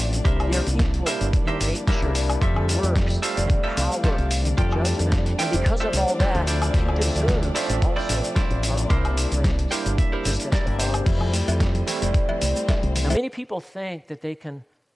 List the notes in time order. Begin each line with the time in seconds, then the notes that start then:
Already playing: A1 F3 A3 C4 D4 D5
0.13 closed hi-hat, cabasa
0.24 C2 G3 A#3 D4 E4 G4 A#4 C5 E5, kick, closed hi-hat, cabasa
0.40 closed hi-hat, high woodblock
0.53 open hi-hat, cabasa
0.67 C2, closed hi-hat, cabasa
0.79 kick, snare, closed hi-hat, cabasa
0.94 closed hi-hat
1.06 G3 A#3 D4 E4 G4 A#4 C5 E5, open hi-hat, cabasa
1.21 G1, closed hi-hat, cabasa
1.33 kick, closed hi-hat, cabasa
1.47 G4 A#4 C5 E5, closed hi-hat
1.61 G1, open hi-hat, cabasa
1.75 closed hi-hat, cabasa
1.87 G3 A#3 D4 E4 G4 A#4 C5 E5, kick, snare, closed hi-hat, cabasa
2.02 C2, closed hi-hat
2.15 open hi-hat, cabasa
2.30 closed hi-hat, cabasa, high woodblock
2.41 F2 G3 A3 C4 D4 F4 G4 A4 D5 E5, kick, closed hi-hat, cabasa
2.56 high woodblock
2.69 A4, open hi-hat, cabasa
2.83 F2, closed hi-hat, cabasa
2.96 kick, snare, closed hi-hat, cabasa
3.10 closed hi-hat
3.22 G3 A3 C4 F4 G4 A4 E5 F5, open hi-hat, cabasa
3.37 F1 D5, closed hi-hat, cabasa
3.50 kick, closed hi-hat, cabasa
3.64 F4 G4 A4 E5
3.77 C2 F5, open hi-hat, cabasa
3.92 cabasa
4.04 F4 G4 A4 E5, kick, snare, closed hi-hat, cabasa
4.18 C2 F5, closed hi-hat
4.31 open hi-hat, cabasa
4.45 closed hi-hat, cabasa
4.57 F2 G3 A3 C4 D4 F4 G4 A4 G5, kick, closed hi-hat, cabasa
4.72 high woodblock
4.85 open hi-hat, cabasa
4.99 F2, closed hi-hat, cabasa
5.12 kick, snare, closed hi-hat, cabasa
5.26 closed hi-hat
5.38 G3 A3 C4 F4 G4 A4 E5 G5, open hi-hat, cabasa
5.53 F1 C5, closed hi-hat, cabasa
5.66 kick, closed hi-hat, cabasa
5.80 F4 G4 A4 C5 E5
5.93 C2, open hi-hat, cabasa
6.08 cabasa
6.20 F3 A3 C4 D4 F4 G4 A4 E5, kick, snare, closed hi-hat, cabasa
6.35 D2, closed hi-hat
6.47 E4 F4 C5 D5, open hi-hat, cabasa
6.62 closed hi-hat, cabasa, high woodblock
6.73 D2 F3 A3 C4 E5, kick, closed hi-hat, cabasa
6.89 high woodblock
7.02 open hi-hat, cabasa
7.15 D2, closed hi-hat, cabasa
7.28 kick, snare, closed hi-hat, cabasa
7.43 closed hi-hat
7.54 F3 A3 C4 E4 F4 C5 D5 E5, open hi-hat, cabasa
7.70 A1, closed hi-hat, cabasa
7.82 kick, closed hi-hat, cabasa
7.96 E4 F4 C5 D5
8.09 A1, open hi-hat, cabasa
8.24 cabasa
8.36 E4 F4 C5 D5, kick, snare, closed hi-hat, cabasa
8.51 A1, closed hi-hat
8.63 open hi-hat, cabasa
8.77 closed hi-hat, cabasa
8.89 C2 G3 A#3 D4 E4 G4 A#4 C5, kick, closed hi-hat, cabasa
9.05 closed hi-hat, high woodblock
9.17 open hi-hat, cabasa
9.32 C2, closed hi-hat, cabasa
9.44 kick, snare, closed hi-hat, cabasa
9.59 closed hi-hat
9.70 G3 A#3 D4 E4 G4 A#4 C5 G5, open hi-hat, cabasa
9.86 G1, closed hi-hat, cabasa
9.98 E5, kick, closed hi-hat, cabasa
10.12 E4 G4 A#4 C5
10.25 G1, open hi-hat, cabasa
10.40 closed hi-hat, cabasa
10.52 E4 G4 A#4 D5, kick, snare, closed hi-hat, cabasa
10.66 G1 G3 A#3 D4 G4, closed hi-hat
10.79 C5, open hi-hat, cabasa
10.94 closed hi-hat, cabasa, high woodblock
11.05 F2 E3 G3 A3 C4 E4 C5, kick, closed hi-hat, crash, cabasa
11.21 F3, high woodblock
11.33 A3 A4, open hi-hat, cabasa
11.48 F2 A3, closed hi-hat, cowbell, cabasa
11.60 A3, kick, snare, closed hi-hat, cabasa
11.75 G3, closed hi-hat
11.87 E3 G3 A3 C4 E4, open hi-hat, cabasa
12.02 F1 A3 D5, closed hi-hat, cabasa
12.14 E3, kick, closed hi-hat, cabasa
12.29 F3, cowbell
12.42 C2 A3, open hi-hat, cabasa
12.56 A3, cabasa
12.68 A3, kick, snare, closed hi-hat, cowbell, cabasa
12.83 C2 G3, closed hi-hat
12.95 E3, open hi-hat, cabasa
13.10 A3 C5, closed hi-hat, cowbell, cabasa